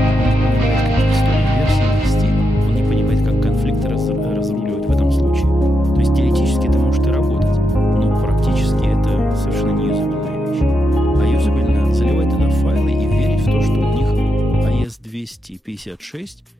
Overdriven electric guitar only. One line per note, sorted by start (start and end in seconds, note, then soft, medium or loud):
0.00 0.60 G#2 medium
0.00 2.55 D#3 medium
0.00 0.59 G#3 medium
0.00 0.61 C4 medium
0.00 0.62 D#4 medium
0.00 0.63 C5 loud
0.59 1.67 G3 medium
0.59 1.69 C4 medium
0.59 1.68 D#4 medium
0.64 1.67 C5 medium
1.67 2.05 G3 medium
1.67 2.04 C4 medium
1.67 2.04 D#4 medium
1.67 2.03 C5 medium